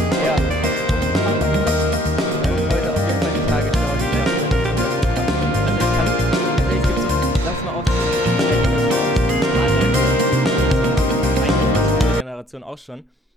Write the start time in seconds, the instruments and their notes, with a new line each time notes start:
Already playing: grand piano D#3 A#3 D#4 G4 D#5, alto saxophone G#4
0.11 grand piano A#3 D#4 G4 F5, alto saxophone C5, snare
0.24 closed hi-hat
0.37 picked electric bass D#2, grand piano A#3 D#4 G4 D#5, clean electric guitar C4, kick, closed hi-hat
0.50 alto saxophone D5, closed hi-hat
0.63 grand piano A#3 D#4 G4 D#5, clean electric guitar A#3, alto saxophone C5, closed hi-hat
0.76 closed hi-hat
0.89 picked electric bass D#2, grand piano A#3 D#4 G4 C5, muted clean electric guitar stroke, kick, closed hi-hat
1.02 clean electric guitar C4, closed hi-hat
1.15 picked electric bass G2, grand piano A#3 D#4 G4 D#5, alto saxophone A#4, snare
1.28 clean electric guitar A#3, closed hi-hat
1.35 alto saxophone C5
1.40 picked electric bass D2, grand piano A#3 D#4 G4 D#5, alto saxophone A#4, muted clean electric guitar stroke, closed hi-hat
1.54 clean electric guitar G3, closed hi-hat
1.66 picked electric bass D#2, grand piano D#3 A#3 D#4 G4 D#5, clean electric guitar A#3, closed hi-hat
1.80 closed hi-hat
1.92 grand piano A#3 D#4 G4 D#5, clean electric guitar A#3, closed hi-hat
2.05 picked electric bass D#2, muted clean electric guitar stroke, closed hi-hat
2.18 grand piano A#3 D#4 G4 D#5, muted clean electric guitar stroke, snare
2.31 closed hi-hat
2.44 picked electric bass F2, grand piano A#3 D#4 G4 D#5, clean electric guitar C4, kick, closed hi-hat
2.58 clean electric guitar A#3, closed hi-hat
2.69 grand piano A#3 D#4 G4 D#5, kick, closed hi-hat
2.83 clean electric guitar A#3, closed hi-hat
2.95 picked electric bass G2, grand piano A#3 D#4 G4 D5, muted clean electric guitar stroke, closed hi-hat
3.09 clean electric guitar C4, closed hi-hat
3.21 picked electric bass D#2, grand piano A#3 D#4 G4 D5, muted clean electric guitar stroke, snare
3.35 clean electric guitar A#3, closed hi-hat
3.47 picked electric bass G#1, grand piano A#3 D#4 G4 D#5, clean electric guitar A#3, closed hi-hat
3.61 closed hi-hat
3.73 picked electric bass A#1, grand piano A#2 A#3 D4 F4 C5, clean electric guitar A#3, alto saxophone F4, kick, closed hi-hat
3.87 closed hi-hat
3.99 grand piano A#3 D4 F4 D5, alto saxophone G4, muted clean electric guitar stroke, closed hi-hat
4.12 picked electric bass C2, clean electric guitar A#3, closed hi-hat
4.25 grand piano A#3 D4 F4 C5, alto saxophone A#4, snare
4.38 closed hi-hat
4.51 picked electric bass A#1, grand piano A#3 D4 F4 C5, clean electric guitar C4, alto saxophone A#4, kick, closed hi-hat
4.64 alto saxophone G4, closed hi-hat
4.76 grand piano A#3 D4 F4 C5, clean electric guitar A#3, alto saxophone F4, closed hi-hat
4.84 alto saxophone G4
4.90 alto saxophone F4, closed hi-hat
5.02 picked electric bass A#1, grand piano A#3 D4 F4 C5, muted clean electric guitar stroke, kick, closed hi-hat
5.16 clean electric guitar C4, closed hi-hat
5.28 picked electric bass D2, grand piano A#3 D4 F4 C5, snare
5.41 clean electric guitar A#3, closed hi-hat
5.54 picked electric bass G#1, grand piano A#3 D4 F4 C5, muted clean electric guitar stroke, closed hi-hat
5.67 clean electric guitar G3, closed hi-hat
5.80 picked electric bass A#1, grand piano A#2 A#3 D4 F4 C5, clean electric guitar A#3, closed hi-hat
5.94 closed hi-hat
6.05 grand piano A#3 D4 F4 G#4, clean electric guitar A#3, closed hi-hat
6.19 picked electric bass A#1, muted clean electric guitar stroke, closed hi-hat
6.31 grand piano A#3 D4 F4 A#4, muted clean electric guitar stroke, snare
6.45 closed hi-hat
6.57 picked electric bass C2, grand piano A#3 D4 F4 C5, clean electric guitar C4, kick, closed hi-hat
6.71 clean electric guitar A#3, closed hi-hat
6.83 grand piano A#3 D4 F4 C5, kick, closed hi-hat
6.97 clean electric guitar A#3, closed hi-hat
7.09 picked electric bass D2, grand piano A#3 D4 F4 C5, muted clean electric guitar stroke, closed hi-hat
7.22 clean electric guitar C4, closed hi-hat
7.35 kick, crash
7.86 picked electric bass A#1, grand piano A#2 A#3 D4 F4 C5, analog synth pad D3 A#3 C4, clean electric guitar A#3, alto saxophone A#4, kick, crash
8.00 closed hi-hat
8.12 grand piano A#3 D4 F4 C5, muted clean electric guitar stroke, closed hi-hat
8.26 picked electric bass A#2, clean electric guitar F3, closed hi-hat
8.38 grand piano A#3 D4 F4 G4, snare
8.51 picked electric bass A#1, closed hi-hat
8.64 picked electric bass A#2, grand piano A#3 D4 F4 A#4, clean electric guitar C4, kick, closed hi-hat
8.78 closed hi-hat
8.90 grand piano A#3 D4 F4 C5, clean electric guitar A#3, alto saxophone G4, closed hi-hat
9.04 closed hi-hat
9.16 picked electric bass A#1, grand piano A#3 D4 F4 C5, muted clean electric guitar stroke, kick, closed hi-hat
9.29 clean electric guitar C4, alto saxophone G#4, closed hi-hat
9.42 grand piano A#3 D4 F4 C5, alto saxophone A#4, snare
9.55 picked electric bass C2, clean electric guitar A#3, closed hi-hat
9.68 picked electric bass G#1, grand piano A#3 D4 F4 C5, muted clean electric guitar stroke, closed hi-hat
9.81 picked electric bass A#1, clean electric guitar G3, closed hi-hat
9.93 picked electric bass C2, grand piano C3 A#3 D#4 G4 C5, analog synth pad C3 G3 D4 D#4, clean electric guitar A#3, alto saxophone C5, closed hi-hat
10.07 closed hi-hat
10.19 grand piano A#3 D#4 G4 C5, clean electric guitar A#3, closed hi-hat
10.32 picked electric bass C3, muted clean electric guitar stroke, closed hi-hat
10.45 grand piano A#3 D#4 G4 C5, alto saxophone A#4, muted clean electric guitar stroke, snare
10.58 picked electric bass C2, closed hi-hat
10.71 picked electric bass C3, grand piano A#3 D#4 G4 A#4, clean electric guitar C4, kick, closed hi-hat
10.84 clean electric guitar A#3, closed hi-hat
10.97 grand piano A#3 D#4 G4 C5, kick, closed hi-hat
11.10 clean electric guitar A#3, closed hi-hat
11.22 picked electric bass C2, grand piano A#3 D#4 G4 C5, muted clean electric guitar stroke, closed hi-hat
11.36 clean electric guitar C4, closed hi-hat
11.48 picked electric bass C2, grand piano A#3 D#4 G4 C5, muted clean electric guitar stroke, snare
11.62 clean electric guitar A#3, closed hi-hat
11.74 picked electric bass G#1, grand piano A#3 D#4 G4 A#4, clean electric guitar A#3, closed hi-hat
11.88 closed hi-hat
12.01 picked electric bass A#1, grand piano A#2 A#3 D#4 G4 D5, analog synth pad D#3, clean electric guitar D#4, alto saxophone A#4, kick, closed hi-hat
12.14 closed hi-hat